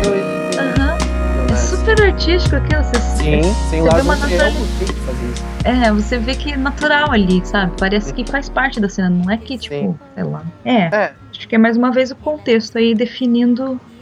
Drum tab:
HH |x-x-x-o-x-x-x-o-|x-x-x-xxx-x-x-x-|x-x-x-xx--------|
CP |----x-------x---|----------------|----------------|
SD |-------------r--|----r-------r---|----r-----------|
BD |---o--o-o-oo----|o------o-----o--|------o---------|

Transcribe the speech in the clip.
fazendo, É super artístico aquilo. Você, Sim, sim, você vê uma é naturalidade. de fazer isso. É, você vê que é natural ali, sabe? Parece que faz parte da cena, não é que, tipo, Sim. sei lá. É, É, acho que é mais uma vez o contexto aí definindo